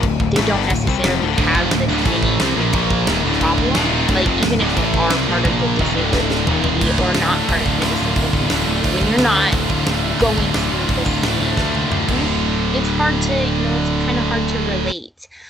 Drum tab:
CC |x---x---x---x---|x---x---x---x---|x---x---x---x---|x---x---x---x---|
HH |----------------|----------------|----------------|----------------|
SD |----o--o----o---|----o--o----o---|----o--o----o---|----o--o----o---|
T1 |----------------|----------------|----------------|----------------|
T2 |----------------|----------------|----------------|----------------|
FT |----------------|----------------|----------------|----------------|
BD |o-o-----o-o-----|o-o-----o-o-----|o-o-----o-o-----|o-o-----o-o-----|

CC |----------------|x---------------|----------------|----------------|
HH |----------------|----o---o---o---|o---o---o---o---|o---o---o---o---|
SD |--------o-o-----|----o-------o---|----o-------o---|----o-------o---|
T1 |o---------------|----------------|----------------|----------------|
T2 |----------------|----------------|----------------|----------------|
FT |------------o-o-|----------------|----------------|----------------|
BD |o---o---o-------|o-o-----o-o-----|o-o-----o-o-----|o-o-----o-o-----|

CC |--------------x-|----------------|----------------|
HH |o---o-----------|----------------|----------------|
SD |----o---o-------|----------------|----------------|
T1 |----------o-----|----------------|----------------|
T2 |------------o---|----------------|----------------|
FT |----------------|----------------|----------------|
BD |o-o-----o-----o-|----------------|----------------|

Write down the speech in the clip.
they don't necessarily have the same problem and like even if they are part of the disabled community or not part of the disabled community when you're not going through the same things it's hard to you know it's kind of hard to relate